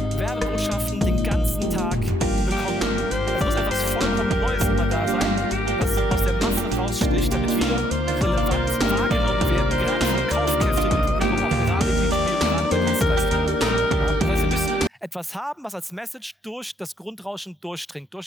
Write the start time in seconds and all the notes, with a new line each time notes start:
Already playing: G#1 G#2 G#3 C4 D#4 G4
0.11 closed hi-hat
0.28 closed hi-hat
0.41 G#1, cross-stick, closed hi-hat
0.58 closed hi-hat
0.71 A#1, closed hi-hat
0.88 closed hi-hat
1.01 A#1 A#2 G#3 A#3 D4 D#4 F4, kick, closed hi-hat
1.08 D#4
1.18 closed hi-hat
1.31 A#1, kick, closed hi-hat
1.48 closed hi-hat
1.61 F1 G#3 A#3 D#4 G4, closed hi-hat, high tom
1.78 closed hi-hat
1.91 F1, closed hi-hat, mid tom
2.08 closed hi-hat, floor tom
2.21 G1 G2 D3 F3 G3 A#3 D4 F4 G4 D5 F5 A#5, kick, closed hi-hat, crash
2.38 closed hi-hat
2.51 F3 A#3 D4 G4, closed hi-hat
2.68 F3 G3 A#3 D4 F4 G4, closed hi-hat
2.81 G1 F3 A#3 D4 G4 A#4, snare, closed hi-hat
2.98 muted clean electric guitar stroke, closed hi-hat
3.11 G#1 C5, muted clean electric guitar stroke, closed hi-hat
3.27 F3 A#3 D4 G4, closed hi-hat
3.41 G1 D5, muted clean electric guitar stroke, kick, closed hi-hat
3.57 F3 A#3 D4 G4, closed hi-hat
3.71 G1 F3 A#3 D4 G4 C5, closed hi-hat
3.87 muted clean electric guitar stroke, closed hi-hat
4.00 F1 G3 A#3 D4 F4 A#4, muted clean electric guitar stroke, snare, closed hi-hat
4.17 muted clean electric guitar stroke, closed hi-hat
4.30 F1 F3 A#3 D4 G4 A#4, kick, closed hi-hat
4.47 muted clean electric guitar stroke, closed hi-hat
4.60 G1 G2 F3 G3 A#3 D4 F4 G4, kick, closed hi-hat
4.78 closed hi-hat
4.91 F3 A#3 D4 F4 G4, closed hi-hat
5.07 F3 G3 A#3 D4 G4, closed hi-hat
5.20 G1 F3 A#3 D4 G4, snare, closed hi-hat
5.37 muted clean electric guitar stroke, closed hi-hat
5.51 G#1 G4, muted clean electric guitar stroke, closed hi-hat
5.67 F3 A#3 D4 G4, closed hi-hat
5.81 G1 A#4, muted clean electric guitar stroke, kick, closed hi-hat
5.97 F3 A#3 D4 G4, closed hi-hat
6.11 G1 F3 A#3 D4 G4, kick, closed hi-hat
6.27 muted clean electric guitar stroke, closed hi-hat
6.40 F1 G3 A#3 D4 F4, muted clean electric guitar stroke, snare, closed hi-hat
6.57 F3 A#3 D4 G4, closed hi-hat
6.71 A#1 F3 A#3 D4 G4, closed hi-hat
6.88 muted clean electric guitar stroke, closed hi-hat
7.01 C2 C3 D#3 A#3 D4 D#4 F4 A#4 C5 D6, kick, closed hi-hat
7.18 closed hi-hat
7.31 D#3 A#3 D4 F4 G4, closed hi-hat
7.47 D#3 A#3 D4 D#4 F4, closed hi-hat
7.61 C2 D#3 A#3 D4 F4 A#4, snare, closed hi-hat
7.78 muted clean electric guitar stroke, closed hi-hat
7.91 D2 C5, muted clean electric guitar stroke, closed hi-hat
8.08 D#3 A#3 D4 F4, closed hi-hat
8.21 C2 G3 F4 A#4 D5, muted clean electric guitar stroke, kick, closed hi-hat
8.37 D#3 A#3 D4 F4, closed hi-hat
8.51 C2 D#3 A#3 D4 F4 C5, closed hi-hat
8.67 muted clean electric guitar stroke, closed hi-hat
8.81 G1 A#3 D4 D#4 G4 A#4, muted clean electric guitar stroke, snare, closed hi-hat
8.97 muted clean electric guitar stroke, closed hi-hat
9.11 A#1 D#3 A#3 D4 F4 D5, kick, closed hi-hat
9.27 muted clean electric guitar stroke, closed hi-hat
9.40 C2 C3 D#3 A#3 D4 D#4 F4 G4, kick, closed hi-hat
9.58 closed hi-hat
9.70 D#3 A#3 D4 F4 C5, closed hi-hat
9.87 D#3 A#3 D4 D#4 F4, closed hi-hat
10.00 C2 D#3 A#3 D4 F4, snare, closed hi-hat
10.17 muted clean electric guitar stroke, closed hi-hat
10.31 D2 D5, muted clean electric guitar stroke, closed hi-hat
10.47 D#3 A#3 D4 F4, closed hi-hat
10.61 C2 D#5, muted clean electric guitar stroke, kick, closed hi-hat
10.77 D#3 A#3 D4 F4, closed hi-hat
10.91 C2 D#3 A#3 D4 F4, kick, closed hi-hat
11.07 muted clean electric guitar stroke, closed hi-hat
11.21 G1 A#3 D4 D#4 G4, muted clean electric guitar stroke, snare, closed hi-hat
11.38 muted clean electric guitar stroke, closed hi-hat
11.51 D2 D#3 A#3 D4 F4, mid tom, open hi-hat
11.67 muted clean electric guitar stroke, closed hi-hat, floor tom
11.81 D#2 D#3 G3 A#3 D4 D#4 G4 A#4 D5 G5 D6, kick, closed hi-hat, crash
11.98 closed hi-hat
12.11 G3 A#3 D4 G4 D5, closed hi-hat
12.27 G3 A#3 D4 G4, closed hi-hat
12.41 D#2 G3 A#3 D4 G4, snare, closed hi-hat, tambourine
12.57 muted clean electric guitar stroke, closed hi-hat
12.71 F2 A#3 D4 D#4 A#4 C5, muted clean electric guitar stroke, closed hi-hat
12.87 G3 A#3 D4 G4, closed hi-hat
13.01 D#2 A#4, muted clean electric guitar stroke, kick, closed hi-hat
13.17 G3 A#3 D4 G4, closed hi-hat
13.31 D#2 G3 A#3 D4 D#4 G4 A#4, closed hi-hat
13.47 A#3 D4 D#4 G4, muted clean electric guitar stroke, closed hi-hat
13.61 A#1 G3 D#4 A#4, muted clean electric guitar stroke, snare, closed hi-hat, tambourine
13.78 muted clean electric guitar stroke, closed hi-hat
13.91 D2 G3 A#3 D4 G4, kick, closed hi-hat
14.08 muted clean electric guitar stroke, closed hi-hat
14.20 D#2 D#3 G3 A#3 D4 D#4 F4 G4, kick, closed hi-hat
14.38 closed hi-hat
14.51 G3 A#3 D4 G4, closed hi-hat
14.67 G3 A#3 D4 G4, closed hi-hat
14.81 D#2 G3 A#3 D4 G4, snare, closed hi-hat, tambourine